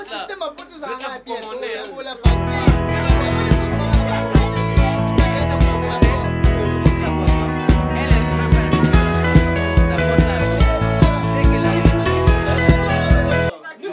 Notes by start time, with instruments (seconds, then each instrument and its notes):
0.58 closed hi-hat
1.00 closed hi-hat
1.43 closed hi-hat
1.84 closed hi-hat
2.25 picked electric bass E1, clean electric guitar E2 B2 E3 G#3 B3 E4, kick, closed hi-hat
2.47 clean electric guitar B3
2.67 picked electric bass E1, clean electric guitar E3 G#3 B3 E4, kick, snare, closed hi-hat
2.89 picked electric bass E1, clean electric guitar E4
3.09 picked electric bass E1, clean electric guitar E2 B2 E3 G#3 A3 B3 E4, kick, closed hi-hat
3.20 clean electric guitar B3
3.30 picked electric bass E1, clean electric guitar G#3
3.51 picked electric bass E1, clean electric guitar E4, kick, snare, closed hi-hat
3.72 picked electric bass A1, clean electric guitar A2 A3 C#4 E4
3.92 clean electric guitar A2 E3 A3, kick, closed hi-hat
3.96 clean electric guitar C#4 E4
4.15 clean electric guitar C#4
4.35 picked electric bass A1, clean electric guitar A3, kick, snare, closed hi-hat
4.56 picked electric bass A1, clean electric guitar E4
4.76 picked electric bass A1, clean electric guitar A2 E3 A3 C#4 E4, kick, closed hi-hat
4.98 picked electric bass A1, clean electric guitar A3
5.18 picked electric bass A1, clean electric guitar E4, kick, snare, closed hi-hat
5.39 picked electric bass E1, clean electric guitar E3 G#3 B3 E4
5.59 clean electric guitar E2 B2 E3 G#3, kick, closed hi-hat
5.63 clean electric guitar B3 E4
5.82 clean electric guitar B3
6.02 picked electric bass E1, clean electric guitar G#3, kick, snare, closed hi-hat
6.23 picked electric bass E1, clean electric guitar E4
6.43 picked electric bass E1, clean electric guitar E2 B2 E3 G#3 B3 E4, kick, closed hi-hat
6.65 picked electric bass E1, clean electric guitar G#3
6.85 picked electric bass E1, clean electric guitar E4, kick, snare, closed hi-hat
7.06 picked electric bass D#2, clean electric guitar D#3 B3 D#4 F#4
7.26 clean electric guitar D#3 B3 D#4 F#4, kick, closed hi-hat
7.49 clean electric guitar B3
7.68 picked electric bass D#2, clean electric guitar D#3 F#3 B3 D#4 F#4, kick, snare, closed hi-hat
7.90 picked electric bass D#2, clean electric guitar D#4
8.09 picked electric bass D#2, clean electric guitar D#3 A3 B3 D#4, kick, closed hi-hat
8.14 clean electric guitar F#4
8.22 clean electric guitar B3
8.31 picked electric bass D#2, clean electric guitar F#3
8.52 picked electric bass D#2, clean electric guitar D#4, kick, snare
8.73 picked electric bass D#2, clean electric guitar F#3, lead electric guitar F#4, snare
8.83 snare
8.93 clean electric guitar E2 B2 E3 G#3 B3 E4, picked electric bass E2, lead electric guitar G#4, kick, crash
9.14 picked electric bass E2, clean electric guitar B3, open hi-hat
9.24 clean electric guitar E3 G#3 B3 E4, lead electric guitar B4
9.35 picked electric bass E2, clean electric guitar E4, kick, snare, closed hi-hat
9.56 picked electric bass E2, clean electric guitar G#3, lead electric guitar C#5, open hi-hat
9.77 picked electric bass E2, clean electric guitar B3, kick, closed hi-hat
9.97 picked electric bass D#2, clean electric guitar E3 G#3 B3 E4, lead electric guitar B4, open hi-hat
10.17 picked electric bass E2, clean electric guitar E3 G#3 A3 B3 E4, kick, snare, closed hi-hat
10.30 clean electric guitar B3
10.38 picked electric bass A1, clean electric guitar A2 E3 A3 C#4 E4, lead electric guitar B4, open hi-hat
10.60 clean electric guitar A2 E3 A3 C#4 E4, lead electric guitar A4, kick, closed hi-hat
10.81 picked electric bass A1, clean electric guitar C#4, open hi-hat
10.90 clean electric guitar A3 C#4 E4
11.02 picked electric bass A1, lead electric guitar E4, clean electric guitar E4, kick, snare, closed hi-hat
11.23 picked electric bass A1, clean electric guitar A3, open hi-hat
11.44 picked electric bass A1, clean electric guitar C#4, kick, closed hi-hat
11.64 picked electric bass A1, clean electric guitar E3 A3 C#4 E4, open hi-hat
11.85 picked electric bass A1, clean electric guitar E3 A3 C#4 E4, kick, snare, closed hi-hat
12.06 picked electric bass E1, clean electric guitar E3 G#3 B3 E4, lead electric guitar F#4, open hi-hat
12.27 clean electric guitar E2 B2 E3 G#3 B3 E4, lead electric guitar G#4, kick, closed hi-hat
12.48 picked electric bass E1, clean electric guitar B3, open hi-hat
12.58 clean electric guitar E3 G#3 B3 E4, lead electric guitar B4
12.68 picked electric bass E1, clean electric guitar E4, kick, snare, closed hi-hat
12.89 picked electric bass E1, clean electric guitar G#3, lead electric guitar C#5, open hi-hat
13.10 picked electric bass E1, clean electric guitar B3, kick, closed hi-hat
13.31 picked electric bass E1, clean electric guitar E3 G#3 B3 E4, lead electric guitar B4, open hi-hat